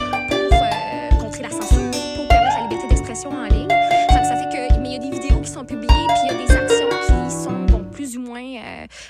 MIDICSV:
0, 0, Header, 1, 4, 480
1, 0, Start_track
1, 0, Tempo, 597015
1, 416, Time_signature, 4, 2, 24, 8
1, 6506, End_track
2, 0, Start_track
2, 0, Title_t, "Resonator guitar played with a steel bar"
2, 0, Program_c, 0, 25
2, 0, Note_on_c, 0, 74, 107
2, 92, Note_off_c, 0, 74, 0
2, 103, Note_on_c, 0, 79, 84
2, 250, Note_on_c, 0, 74, 96
2, 255, Note_off_c, 0, 79, 0
2, 408, Note_off_c, 0, 74, 0
2, 415, Note_on_c, 0, 77, 83
2, 571, Note_off_c, 0, 77, 0
2, 574, Note_on_c, 0, 81, 102
2, 1507, Note_off_c, 0, 81, 0
2, 1850, Note_on_c, 0, 77, 114
2, 2017, Note_off_c, 0, 77, 0
2, 2017, Note_on_c, 0, 82, 87
2, 2949, Note_off_c, 0, 82, 0
2, 2972, Note_on_c, 0, 77, 87
2, 3130, Note_off_c, 0, 77, 0
2, 3141, Note_on_c, 0, 77, 92
2, 3282, Note_off_c, 0, 77, 0
2, 3285, Note_on_c, 0, 78, 104
2, 3597, Note_off_c, 0, 78, 0
2, 4734, Note_on_c, 0, 82, 104
2, 4891, Note_off_c, 0, 82, 0
2, 4895, Note_on_c, 0, 77, 91
2, 5051, Note_off_c, 0, 77, 0
2, 5056, Note_on_c, 0, 74, 89
2, 5212, Note_off_c, 0, 74, 0
2, 5224, Note_on_c, 0, 72, 88
2, 5376, Note_off_c, 0, 72, 0
2, 5385, Note_on_c, 0, 70, 93
2, 5536, Note_off_c, 0, 70, 0
2, 5555, Note_on_c, 0, 66, 98
2, 5803, Note_off_c, 0, 66, 0
2, 6506, End_track
3, 0, Start_track
3, 0, Title_t, "Steel-string acoustic guitar"
3, 0, Program_c, 1, 25
3, 0, Note_on_c, 1, 43, 66
3, 0, Note_on_c, 1, 59, 57
3, 0, Note_on_c, 1, 62, 57
3, 252, Note_on_c, 1, 67, 66
3, 377, Note_off_c, 1, 43, 0
3, 397, Note_off_c, 1, 67, 0
3, 400, Note_off_c, 1, 59, 0
3, 429, Note_on_c, 1, 50, 79
3, 738, Note_off_c, 1, 62, 0
3, 741, Note_on_c, 1, 62, 58
3, 870, Note_off_c, 1, 50, 0
3, 903, Note_on_c, 1, 50, 72
3, 1213, Note_on_c, 1, 64, 62
3, 1297, Note_off_c, 1, 64, 0
3, 1297, Note_on_c, 1, 66, 62
3, 1347, Note_off_c, 1, 50, 0
3, 1381, Note_off_c, 1, 62, 0
3, 1382, Note_on_c, 1, 50, 71
3, 1384, Note_on_c, 1, 59, 57
3, 1548, Note_off_c, 1, 59, 0
3, 1548, Note_on_c, 1, 62, 51
3, 1827, Note_off_c, 1, 50, 0
3, 1853, Note_on_c, 1, 50, 67
3, 2165, Note_off_c, 1, 66, 0
3, 2175, Note_on_c, 1, 66, 68
3, 2303, Note_off_c, 1, 50, 0
3, 2335, Note_on_c, 1, 50, 84
3, 2344, Note_off_c, 1, 62, 0
3, 2657, Note_on_c, 1, 62, 58
3, 2783, Note_off_c, 1, 50, 0
3, 2822, Note_on_c, 1, 50, 69
3, 3138, Note_off_c, 1, 66, 0
3, 3141, Note_on_c, 1, 66, 64
3, 3267, Note_off_c, 1, 50, 0
3, 3308, Note_on_c, 1, 50, 73
3, 3313, Note_off_c, 1, 62, 0
3, 3316, Note_on_c, 1, 62, 66
3, 3750, Note_off_c, 1, 50, 0
3, 3783, Note_on_c, 1, 50, 73
3, 4097, Note_off_c, 1, 66, 0
3, 4116, Note_on_c, 1, 66, 70
3, 4227, Note_off_c, 1, 50, 0
3, 4249, Note_off_c, 1, 66, 0
3, 4268, Note_on_c, 1, 50, 84
3, 4582, Note_off_c, 1, 62, 0
3, 4585, Note_on_c, 1, 62, 61
3, 4709, Note_off_c, 1, 50, 0
3, 4750, Note_on_c, 1, 50, 71
3, 5069, Note_on_c, 1, 66, 65
3, 5190, Note_off_c, 1, 50, 0
3, 5221, Note_on_c, 1, 50, 71
3, 5222, Note_off_c, 1, 62, 0
3, 5225, Note_on_c, 1, 62, 55
3, 5666, Note_off_c, 1, 50, 0
3, 5710, Note_on_c, 1, 52, 59
3, 6018, Note_off_c, 1, 52, 0
3, 6022, Note_on_c, 1, 54, 67
3, 6165, Note_off_c, 1, 66, 0
3, 6181, Note_off_c, 1, 54, 0
3, 6186, Note_on_c, 1, 43, 78
3, 6506, Note_off_c, 1, 43, 0
3, 6506, Note_off_c, 1, 62, 0
3, 6506, End_track
4, 0, Start_track
4, 0, Title_t, "Drums"
4, 411, Note_on_c, 9, 36, 66
4, 491, Note_off_c, 9, 36, 0
4, 893, Note_on_c, 9, 36, 70
4, 973, Note_off_c, 9, 36, 0
4, 1374, Note_on_c, 9, 36, 69
4, 1454, Note_off_c, 9, 36, 0
4, 1855, Note_on_c, 9, 36, 71
4, 1935, Note_off_c, 9, 36, 0
4, 2337, Note_on_c, 9, 36, 69
4, 2417, Note_off_c, 9, 36, 0
4, 2816, Note_on_c, 9, 36, 66
4, 2897, Note_off_c, 9, 36, 0
4, 3299, Note_on_c, 9, 36, 70
4, 3379, Note_off_c, 9, 36, 0
4, 3779, Note_on_c, 9, 36, 70
4, 3859, Note_off_c, 9, 36, 0
4, 4258, Note_on_c, 9, 36, 66
4, 4339, Note_off_c, 9, 36, 0
4, 4739, Note_on_c, 9, 36, 75
4, 4819, Note_off_c, 9, 36, 0
4, 5218, Note_on_c, 9, 36, 77
4, 5299, Note_off_c, 9, 36, 0
4, 5699, Note_on_c, 9, 36, 68
4, 5779, Note_off_c, 9, 36, 0
4, 6177, Note_on_c, 9, 36, 71
4, 6258, Note_off_c, 9, 36, 0
4, 6506, End_track
0, 0, End_of_file